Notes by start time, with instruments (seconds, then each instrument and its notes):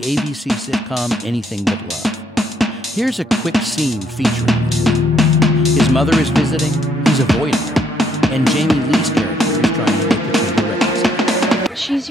Already playing: analog synth pad G3 D4 A#4, riser
0.03 open hi-hat
0.17 snare, closed hi-hat
0.26 closed hi-hat
0.50 snare, open hi-hat
0.64 closed hi-hat
0.73 snare, closed hi-hat
0.97 open hi-hat
1.11 snare, closed hi-hat
1.20 closed hi-hat
1.44 open hi-hat
1.58 closed hi-hat
1.67 snare, closed hi-hat
1.90 open hi-hat
2.05 snare, closed hi-hat
2.14 closed hi-hat
2.37 snare, open hi-hat
2.52 closed hi-hat
2.61 snare, closed hi-hat
2.84 open hi-hat
2.99 closed hi-hat
3.08 closed hi-hat
3.31 snare, open hi-hat
3.45 closed hi-hat
3.55 analog synth pad D#3 A#3 F4, snare, closed hi-hat
3.78 open hi-hat
3.92 closed hi-hat
4.01 closed hi-hat
4.25 snare, open hi-hat
4.39 closed hi-hat
4.48 snare, closed hi-hat
4.72 open hi-hat
4.86 snare, closed hi-hat
4.95 closed hi-hat
5.19 snare, open hi-hat
5.33 closed hi-hat
5.42 analog synth pad C4, snare, closed hi-hat
5.65 open hi-hat
5.80 snare, closed hi-hat
5.89 closed hi-hat
6.12 snare, open hi-hat
6.27 closed hi-hat
6.36 snare, closed hi-hat
6.59 open hi-hat
6.74 closed hi-hat
6.83 closed hi-hat
7.06 snare, open hi-hat
7.20 closed hi-hat
7.29 analog synth pad G3 D4 A#4, kick, snare, closed hi-hat
7.53 snare, open hi-hat
7.67 closed hi-hat
7.76 kick, snare, closed hi-hat
8.00 snare, open hi-hat
8.14 closed hi-hat
8.23 kick, snare, closed hi-hat
8.47 snare, open hi-hat
8.61 closed hi-hat
8.70 kick, snare, closed hi-hat
8.93 snare, open hi-hat
9.08 closed hi-hat
9.17 kick, snare, closed hi-hat
9.40 snare, open hi-hat
9.55 closed hi-hat
9.64 kick, snare, closed hi-hat
9.87 snare, open hi-hat
10.02 closed hi-hat
10.11 kick, snare, closed hi-hat
10.34 snare, open hi-hat
10.49 closed hi-hat
10.58 kick, snare, closed hi-hat
10.81 snare, open hi-hat
10.96 closed hi-hat
11.04 analog synth pad A#3 F4 D5, kick, snare, closed hi-hat
11.19 snare
11.28 snare, open hi-hat
11.42 snare, closed hi-hat
11.51 kick, snare, closed hi-hat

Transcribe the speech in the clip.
ABC sitcom Anything But Love. Here's a quick scene featuring the two. His mother is visiting, he's avoiding her, and Jamie Lee's character is trying to get the two to reconcile. She's